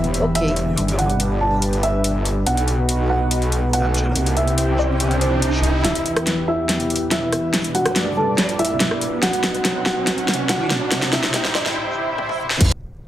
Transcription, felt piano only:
Already playing: E5
0.35 E5
0.99 F#5
1.41 A5
1.83 E5
2.46 F#5
3.10 F#5
3.73 F#5
4.37 E5
4.79 D5
5.21 C5
5.84 E4 E5
6.48 E4 E5
7.11 E4 E5
7.75 F#4 F#5
8.17 A4 A5
8.59 E4 E5
9.22 F#4 F#5
9.86 F#4 F#5
10.49 F#4 F#5
11.13 E4 E5
11.55 D4 D5

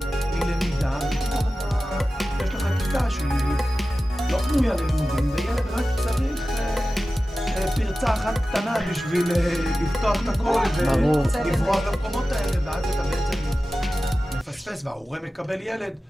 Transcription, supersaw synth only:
0.12 F#3 C#4 G#4 A#4 F5
0.32 F#3 C#4 G#4 A#4 F5
0.41 F#3 C#4 G#4 A#4 F5
0.61 F#3 C#4 G#4 A#4 F5
0.72 F#3 C#4 G#4 A#4 F5
0.92 F#3 C#4 G#4 A#4 F5
1.01 F#3 C#4 G#4 A#4 F#5
1.21 F#3 C#4 G#4 A#4 F5
1.31 F#3 C#4 G#4 A#4 F5
1.41 A#4
1.71 F#3 C#4 G#4 A#4 F5
1.91 F#3 C#4 G#4 A#4 F5
2.00 F#3 F5
2.20 F#3 C#4 G#4 A#4 F5
2.31 F#3 C#4 G#4 A#4 F5
2.40 F#3 F#5
2.60 F#3 C#4 G#4 A#4 F#5
2.80 F#3 C#4 G#4 A#4 G#5
3.00 B3 F#4 A4 C#5 D#5
3.30 B3 F#4 A4 C#5 D#5
3.50 B3 F#4 A4 C#5 D#5
3.59 B3 F#4 A4 C#5 D#5
3.79 B3 F#4 A4 C#5 D#5
3.90 B3 F#4 A4 C#5 D#5
4.10 B3 F#4 A4 C#5 D#5
4.19 B3 F#4 A4 C#5 F#5
4.39 B3 F#4 A4 C#5 D#5
4.49 B3 F#4 A4 C#5 D#5
4.59 B3
4.89 B3 F#4 A4 C#5 D#5
5.09 B3 F#4 A4 C#5 D#5
5.38 B3 F#4 A4 C#5 D#5
5.49 B3 F#4 A4 C#5 D#5
5.69 B3 F#4 A4 C#5 D#5
5.78 B3 F#4 A4 C#5 F#5
5.98 B3 F#4 A4 C#5 D#5
6.08 B3 F#4 A4 C#5 D#5
6.17 E3 E4 G#4 D#5
6.48 E3 E4 G#4 D#5 F#5
6.68 E3 E4 G#4 D#5 F#5
6.77 E3 E4 G#4 D#5 F#5
6.97 E3 E4 G#4 D#5 F#5
7.08 E3 E4 G#4 D#5 F#5
7.27 E3 E4 G#4 D#5 F#5
7.37 E3 E4 G#4 D#5 G#5
7.57 E3 E4 G#4 D#5 F#5
7.67 E3 E4 G#4 D#5 F#5
7.77 E3 D#5 F#5
8.07 G#4 F#5
8.27 E3 E4 G#4 D#5 F#5
8.36 E3 E4 G#4 D#5
8.56 E3 E4 G#4 D#5 F#5
8.67 E3 E4 G#4 D#5 F#5
8.86 E3 E4 G#4 D#5 F#5
8.96 E3 E4 G#4 D#5 G#5
9.16 E3 E4 G#4 D#5 F#5
9.26 E3 E4 G#4 D#5 F#5
9.35 F#3 C#4 G#4 A#4 F5
9.66 F#3 C#4 G#4 A#4 F5
9.86 F#3 C#4 G#4 A#4 F5
9.95 F#3 C#4 G#4 A#4 F5
10.15 F#3 C#4 G#4 A#4 F5
10.25 F#3 C#4 G#4 A#4 F5
10.45 F#3 C#4 G#4 A#4 F5
10.54 F#3 C#4 G#4 A#4 F#5
10.74 F#3 C#4 G#4 A#4 F5
10.85 F#3 C#4 G#4 A#4 F5
10.94 F#3 C#4 G#4 A#4 F5
11.25 F#3 C#4 G#4 A#4 F5
11.45 F#3 C#4 G#4 A#4 F5
11.54 C#4
11.74 F#3 C#4 G#4 A#4 F5
11.84 F#3 C#4 G#4 A#4 F5
12.04 F#3 C#4 G#4 A#4 F5
12.13 F#3 C#4 G#4 A#4 F#5
12.33 F#3 C#4 G#4 A#4 F5
12.44 F#3 C#4 G#4 A#4 F5
12.84 F#3 C#4 G#4 A#4 F5
13.04 F#3 C#4 G#4 A#4 F5
13.13 F#3 C#4 G#4 A#4 F5
13.33 F#3 C#4 G#4 A#4 F5
13.43 F#3 C#4 G#4 A#4 F5
13.63 F#3 C#4 G#4 A#4 F5
13.72 F#3 C#4 G#4 A#4 F#5
13.92 F#3 C#4 G#4 A#4 F5
14.03 F#3 C#4 G#4 A#4 F5
14.12 F#3 G#4

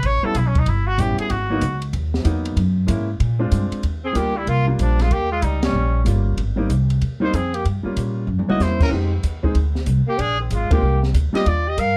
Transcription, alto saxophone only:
4.04 C4
4.15 A#3
4.36 G3
4.48 A#3
4.69 D3
4.79 F3
5.01 G#3
5.11 A#3
5.31 G#3
5.43 G3
5.63 G3
7.22 D#4
7.34 C4
7.54 A#3
8.49 F#4
8.62 E4
8.82 C#4
10.07 A#3
10.18 D4
10.40 D#3
10.51 G#3
10.71 A#3
11.35 G4
11.47 F4
11.67 G4
11.79 A#4

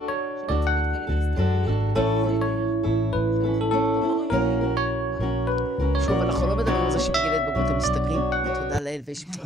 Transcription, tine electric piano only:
0.08 C#5
0.49 D5
0.67 F#5
1.96 A4
2.42 C#5
3.13 B4
3.61 A4
3.71 A4
4.30 A#4
4.77 C#5
5.47 B4
5.95 C#5
6.08 D5
6.67 C#5
7.14 E5
7.83 D5
8.32 F#5

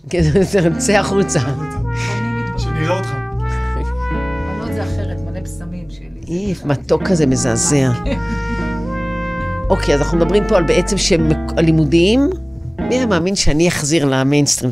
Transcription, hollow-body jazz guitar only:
0.67 D#3
0.71 A#3
0.76 C4
4.11 D#3 A3
4.16 C#4
4.66 D#3 A3 C#4
7.00 F3 A#3 D#4
8.59 F3 A#3 D#4
10.13 G3
10.18 A#3 F4
10.25 A4
11.19 A#3
11.25 E4
11.30 G4
12.78 F3 A#3 D#4
12.84 G#4

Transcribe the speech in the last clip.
כן, זה- צא החוצה. שנראה אותך. בנות זה אחרת, מלא פסמים שלי. בכלל- מתוק כזה מזעזע. אוקיי, אז אנחנו מדברים פה על בעצם שהלימודים, מי היה מאמין שאני אחזיר למיינסטרים?